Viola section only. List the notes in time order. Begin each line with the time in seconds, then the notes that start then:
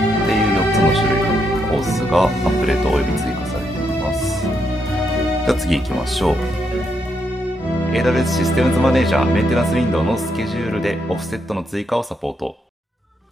0.15 F3 A3
0.71 F3 A3
1.27 F3 A3
1.86 E3 A3
2.45 E3 A3
3.08 E3 A3
3.74 E3 A3
4.43 F#3 A3
5.15 F#3 A3
5.90 F#3 A3
6.73 F#3 A3
7.59 G3 E4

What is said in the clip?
っていう4つの種類の コースがアップデートおよび追加されています。じゃあ次行きましょう。AWS システムズマネージャーメンテナンスウィンドウのスケジュールでオフセットの追加をサポート。